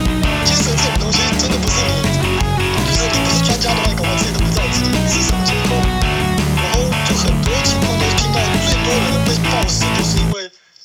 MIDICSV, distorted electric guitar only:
0, 0, Header, 1, 2, 480
1, 0, Start_track
1, 0, Key_signature, 3, "major"
1, 0, Tempo, 361228
1, 315, Time_signature, 4, 2, 24, 8
1, 13741, End_track
2, 0, Start_track
2, 0, Title_t, "Distorted electric guitar"
2, 0, Program_c, 0, 30
2, 82, Note_on_c, 0, 47, 67
2, 96, Note_on_c, 0, 54, 74
2, 295, Note_off_c, 0, 47, 0
2, 302, Note_off_c, 0, 54, 0
2, 317, Note_on_c, 0, 50, 79
2, 326, Note_on_c, 0, 54, 96
2, 343, Note_on_c, 0, 57, 96
2, 542, Note_off_c, 0, 50, 0
2, 543, Note_off_c, 0, 54, 0
2, 555, Note_off_c, 0, 57, 0
2, 558, Note_on_c, 0, 50, 73
2, 559, Note_on_c, 0, 54, 77
2, 772, Note_off_c, 0, 50, 0
2, 773, Note_off_c, 0, 54, 0
2, 794, Note_on_c, 0, 54, 72
2, 797, Note_on_c, 0, 50, 73
2, 1010, Note_off_c, 0, 54, 0
2, 1012, Note_off_c, 0, 50, 0
2, 1030, Note_on_c, 0, 50, 84
2, 1039, Note_on_c, 0, 54, 88
2, 1047, Note_on_c, 0, 57, 93
2, 1258, Note_off_c, 0, 50, 0
2, 1262, Note_off_c, 0, 54, 0
2, 1266, Note_off_c, 0, 57, 0
2, 1274, Note_on_c, 0, 50, 71
2, 1281, Note_on_c, 0, 54, 72
2, 1490, Note_off_c, 0, 50, 0
2, 1494, Note_off_c, 0, 54, 0
2, 1506, Note_on_c, 0, 50, 77
2, 1519, Note_on_c, 0, 54, 83
2, 1532, Note_on_c, 0, 57, 91
2, 1724, Note_off_c, 0, 50, 0
2, 1737, Note_off_c, 0, 54, 0
2, 1740, Note_on_c, 0, 50, 70
2, 1749, Note_off_c, 0, 57, 0
2, 1753, Note_on_c, 0, 54, 75
2, 1963, Note_off_c, 0, 50, 0
2, 1970, Note_off_c, 0, 54, 0
2, 1988, Note_on_c, 0, 50, 63
2, 1992, Note_on_c, 0, 54, 73
2, 2207, Note_off_c, 0, 50, 0
2, 2209, Note_off_c, 0, 54, 0
2, 2234, Note_on_c, 0, 42, 91
2, 2249, Note_on_c, 0, 49, 87
2, 2250, Note_on_c, 0, 54, 95
2, 2460, Note_off_c, 0, 42, 0
2, 2467, Note_off_c, 0, 49, 0
2, 2468, Note_off_c, 0, 54, 0
2, 2488, Note_on_c, 0, 42, 70
2, 2493, Note_on_c, 0, 49, 70
2, 2697, Note_off_c, 0, 42, 0
2, 2700, Note_off_c, 0, 49, 0
2, 2742, Note_on_c, 0, 42, 72
2, 2743, Note_on_c, 0, 49, 74
2, 2944, Note_off_c, 0, 42, 0
2, 2945, Note_off_c, 0, 49, 0
2, 2975, Note_on_c, 0, 42, 81
2, 2980, Note_on_c, 0, 49, 93
2, 2986, Note_on_c, 0, 54, 87
2, 3191, Note_off_c, 0, 42, 0
2, 3193, Note_off_c, 0, 49, 0
2, 3196, Note_off_c, 0, 54, 0
2, 3207, Note_on_c, 0, 42, 67
2, 3212, Note_on_c, 0, 49, 81
2, 3417, Note_off_c, 0, 42, 0
2, 3419, Note_off_c, 0, 49, 0
2, 3449, Note_on_c, 0, 42, 83
2, 3449, Note_on_c, 0, 49, 91
2, 3463, Note_on_c, 0, 54, 82
2, 3667, Note_off_c, 0, 42, 0
2, 3667, Note_off_c, 0, 49, 0
2, 3675, Note_off_c, 0, 54, 0
2, 3694, Note_on_c, 0, 42, 75
2, 3702, Note_on_c, 0, 49, 87
2, 3900, Note_off_c, 0, 42, 0
2, 3905, Note_off_c, 0, 49, 0
2, 3929, Note_on_c, 0, 45, 86
2, 3939, Note_on_c, 0, 52, 85
2, 3946, Note_on_c, 0, 57, 88
2, 4148, Note_off_c, 0, 45, 0
2, 4153, Note_off_c, 0, 52, 0
2, 4156, Note_off_c, 0, 57, 0
2, 4169, Note_on_c, 0, 45, 82
2, 4177, Note_on_c, 0, 52, 91
2, 4190, Note_on_c, 0, 57, 102
2, 4375, Note_off_c, 0, 45, 0
2, 4387, Note_off_c, 0, 52, 0
2, 4391, Note_on_c, 0, 45, 68
2, 4399, Note_off_c, 0, 57, 0
2, 4403, Note_on_c, 0, 52, 75
2, 4609, Note_off_c, 0, 45, 0
2, 4615, Note_off_c, 0, 52, 0
2, 4649, Note_on_c, 0, 45, 67
2, 4666, Note_on_c, 0, 52, 70
2, 4858, Note_off_c, 0, 45, 0
2, 4867, Note_off_c, 0, 52, 0
2, 4892, Note_on_c, 0, 45, 77
2, 4895, Note_on_c, 0, 52, 92
2, 4912, Note_on_c, 0, 57, 90
2, 5109, Note_off_c, 0, 45, 0
2, 5111, Note_off_c, 0, 52, 0
2, 5119, Note_off_c, 0, 57, 0
2, 5130, Note_on_c, 0, 45, 69
2, 5136, Note_on_c, 0, 52, 75
2, 5339, Note_off_c, 0, 45, 0
2, 5342, Note_off_c, 0, 52, 0
2, 5361, Note_on_c, 0, 45, 80
2, 5373, Note_on_c, 0, 52, 97
2, 5384, Note_on_c, 0, 57, 95
2, 5584, Note_off_c, 0, 45, 0
2, 5590, Note_off_c, 0, 52, 0
2, 5596, Note_off_c, 0, 57, 0
2, 5607, Note_on_c, 0, 45, 73
2, 5620, Note_on_c, 0, 52, 86
2, 5817, Note_off_c, 0, 45, 0
2, 5824, Note_off_c, 0, 52, 0
2, 5855, Note_on_c, 0, 45, 62
2, 5859, Note_on_c, 0, 52, 78
2, 6061, Note_off_c, 0, 45, 0
2, 6063, Note_off_c, 0, 52, 0
2, 6091, Note_on_c, 0, 47, 92
2, 6105, Note_on_c, 0, 54, 93
2, 6113, Note_on_c, 0, 59, 99
2, 6309, Note_off_c, 0, 47, 0
2, 6316, Note_off_c, 0, 54, 0
2, 6320, Note_off_c, 0, 59, 0
2, 6327, Note_on_c, 0, 47, 65
2, 6342, Note_on_c, 0, 54, 72
2, 6537, Note_off_c, 0, 47, 0
2, 6545, Note_off_c, 0, 54, 0
2, 6569, Note_on_c, 0, 47, 69
2, 6571, Note_on_c, 0, 54, 82
2, 6778, Note_off_c, 0, 47, 0
2, 6779, Note_off_c, 0, 54, 0
2, 6791, Note_on_c, 0, 47, 80
2, 6807, Note_on_c, 0, 54, 83
2, 6812, Note_on_c, 0, 59, 94
2, 7019, Note_off_c, 0, 47, 0
2, 7027, Note_off_c, 0, 54, 0
2, 7029, Note_off_c, 0, 59, 0
2, 7035, Note_on_c, 0, 47, 68
2, 7043, Note_on_c, 0, 54, 81
2, 7251, Note_off_c, 0, 47, 0
2, 7255, Note_off_c, 0, 54, 0
2, 7280, Note_on_c, 0, 47, 83
2, 7294, Note_on_c, 0, 54, 86
2, 7299, Note_on_c, 0, 59, 101
2, 7503, Note_off_c, 0, 47, 0
2, 7510, Note_off_c, 0, 54, 0
2, 7513, Note_off_c, 0, 59, 0
2, 7527, Note_on_c, 0, 47, 74
2, 7538, Note_on_c, 0, 54, 86
2, 7737, Note_off_c, 0, 47, 0
2, 7742, Note_off_c, 0, 54, 0
2, 7765, Note_on_c, 0, 47, 70
2, 7770, Note_on_c, 0, 54, 72
2, 7976, Note_off_c, 0, 47, 0
2, 7978, Note_off_c, 0, 54, 0
2, 7997, Note_on_c, 0, 50, 88
2, 8008, Note_on_c, 0, 54, 88
2, 8013, Note_on_c, 0, 57, 95
2, 8221, Note_off_c, 0, 50, 0
2, 8227, Note_off_c, 0, 54, 0
2, 8229, Note_off_c, 0, 57, 0
2, 8246, Note_on_c, 0, 50, 69
2, 8253, Note_on_c, 0, 54, 70
2, 8456, Note_off_c, 0, 50, 0
2, 8460, Note_off_c, 0, 54, 0
2, 8490, Note_on_c, 0, 50, 61
2, 8499, Note_on_c, 0, 54, 69
2, 8698, Note_off_c, 0, 50, 0
2, 8703, Note_off_c, 0, 54, 0
2, 8729, Note_on_c, 0, 50, 83
2, 8738, Note_on_c, 0, 54, 99
2, 8746, Note_on_c, 0, 57, 92
2, 8947, Note_off_c, 0, 50, 0
2, 8952, Note_off_c, 0, 54, 0
2, 8956, Note_off_c, 0, 57, 0
2, 8969, Note_on_c, 0, 50, 64
2, 8984, Note_on_c, 0, 54, 73
2, 9177, Note_off_c, 0, 50, 0
2, 9185, Note_off_c, 0, 54, 0
2, 9196, Note_on_c, 0, 50, 92
2, 9211, Note_on_c, 0, 54, 85
2, 9213, Note_on_c, 0, 57, 100
2, 9420, Note_off_c, 0, 50, 0
2, 9425, Note_off_c, 0, 54, 0
2, 9429, Note_off_c, 0, 57, 0
2, 9437, Note_on_c, 0, 50, 70
2, 9441, Note_on_c, 0, 54, 81
2, 9651, Note_off_c, 0, 50, 0
2, 9653, Note_off_c, 0, 54, 0
2, 9667, Note_on_c, 0, 54, 74
2, 9668, Note_on_c, 0, 50, 70
2, 9886, Note_off_c, 0, 54, 0
2, 9887, Note_off_c, 0, 50, 0
2, 9914, Note_on_c, 0, 42, 79
2, 9926, Note_on_c, 0, 49, 90
2, 9937, Note_on_c, 0, 54, 97
2, 10139, Note_off_c, 0, 42, 0
2, 10145, Note_off_c, 0, 49, 0
2, 10151, Note_off_c, 0, 54, 0
2, 10158, Note_on_c, 0, 42, 64
2, 10169, Note_on_c, 0, 49, 74
2, 10372, Note_off_c, 0, 42, 0
2, 10377, Note_off_c, 0, 49, 0
2, 10419, Note_on_c, 0, 42, 68
2, 10426, Note_on_c, 0, 49, 76
2, 10622, Note_off_c, 0, 42, 0
2, 10626, Note_off_c, 0, 49, 0
2, 10641, Note_on_c, 0, 42, 77
2, 10650, Note_on_c, 0, 49, 78
2, 10662, Note_on_c, 0, 54, 95
2, 10854, Note_off_c, 0, 42, 0
2, 10862, Note_off_c, 0, 49, 0
2, 10870, Note_on_c, 0, 42, 64
2, 10873, Note_off_c, 0, 54, 0
2, 10878, Note_on_c, 0, 49, 76
2, 11088, Note_off_c, 0, 42, 0
2, 11091, Note_off_c, 0, 49, 0
2, 11113, Note_on_c, 0, 42, 94
2, 11124, Note_on_c, 0, 49, 87
2, 11128, Note_on_c, 0, 54, 85
2, 11339, Note_off_c, 0, 42, 0
2, 11344, Note_off_c, 0, 49, 0
2, 11346, Note_off_c, 0, 54, 0
2, 11370, Note_on_c, 0, 42, 81
2, 11378, Note_on_c, 0, 49, 84
2, 11578, Note_off_c, 0, 42, 0
2, 11582, Note_off_c, 0, 49, 0
2, 11598, Note_on_c, 0, 45, 85
2, 11602, Note_on_c, 0, 52, 91
2, 11613, Note_on_c, 0, 57, 82
2, 11812, Note_off_c, 0, 45, 0
2, 11817, Note_off_c, 0, 52, 0
2, 11828, Note_on_c, 0, 45, 88
2, 11829, Note_off_c, 0, 57, 0
2, 11833, Note_on_c, 0, 52, 90
2, 11845, Note_on_c, 0, 57, 96
2, 12052, Note_off_c, 0, 45, 0
2, 12059, Note_off_c, 0, 52, 0
2, 12065, Note_off_c, 0, 57, 0
2, 12068, Note_on_c, 0, 45, 69
2, 12074, Note_on_c, 0, 52, 74
2, 12284, Note_off_c, 0, 45, 0
2, 12290, Note_off_c, 0, 52, 0
2, 12300, Note_on_c, 0, 45, 74
2, 12315, Note_on_c, 0, 52, 71
2, 12523, Note_off_c, 0, 45, 0
2, 12531, Note_off_c, 0, 52, 0
2, 12541, Note_on_c, 0, 45, 85
2, 12560, Note_on_c, 0, 52, 87
2, 12570, Note_on_c, 0, 57, 104
2, 12773, Note_off_c, 0, 45, 0
2, 12783, Note_off_c, 0, 52, 0
2, 12788, Note_off_c, 0, 57, 0
2, 12807, Note_on_c, 0, 45, 79
2, 12814, Note_on_c, 0, 52, 77
2, 13017, Note_off_c, 0, 45, 0
2, 13021, Note_off_c, 0, 52, 0
2, 13037, Note_on_c, 0, 45, 86
2, 13040, Note_on_c, 0, 52, 92
2, 13054, Note_on_c, 0, 57, 103
2, 13262, Note_off_c, 0, 45, 0
2, 13263, Note_off_c, 0, 52, 0
2, 13271, Note_off_c, 0, 57, 0
2, 13276, Note_on_c, 0, 45, 72
2, 13285, Note_on_c, 0, 52, 87
2, 13492, Note_off_c, 0, 45, 0
2, 13496, Note_off_c, 0, 52, 0
2, 13525, Note_on_c, 0, 45, 72
2, 13535, Note_on_c, 0, 52, 72
2, 13737, Note_off_c, 0, 45, 0
2, 13741, Note_off_c, 0, 52, 0
2, 13741, End_track
0, 0, End_of_file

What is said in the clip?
精神这种东西，真的不是你，就是你不是专家的话，你搞不好自己都不知道你自己是什么情况。然后就很多情况都是听到最多人会暴食，都是因为